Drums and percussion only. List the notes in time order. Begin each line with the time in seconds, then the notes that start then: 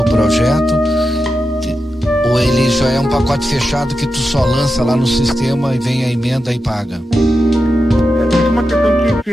0.07 kick, closed hi-hat
0.46 closed hi-hat
0.85 closed hi-hat
1.24 cross-stick, closed hi-hat
1.63 closed hi-hat
2.02 kick, closed hi-hat
2.42 kick, closed hi-hat
2.82 closed hi-hat
3.20 kick, closed hi-hat
3.59 cross-stick, closed hi-hat
3.98 closed hi-hat
4.37 kick, closed hi-hat
7.12 kick, closed hi-hat, crash
7.53 closed hi-hat
7.91 kick, closed hi-hat
8.31 snare, closed hi-hat
8.69 closed hi-hat
9.08 kick, closed hi-hat